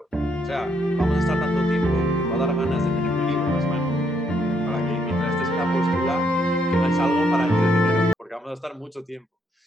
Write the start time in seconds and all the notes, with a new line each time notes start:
0.13 D2 F4
0.58 F3 G4
1.00 D2 A3 A4
1.44 F3
1.83 D2 C4 G4
2.24 F3 A#3
2.59 G4
2.64 F2 D3 A3 F4
3.06 D3 D4
3.47 F2 C4 D4
3.88 D3 A#3
4.28 F2 A3 F4
4.70 D3 A#3
5.10 F2 C4 A4
5.51 F3 A#4
5.93 F2 C5
6.33 F3
6.72 F2 D4 A#4
7.13 F3
7.50 A2 F3 C4 A4
7.89 F3 E4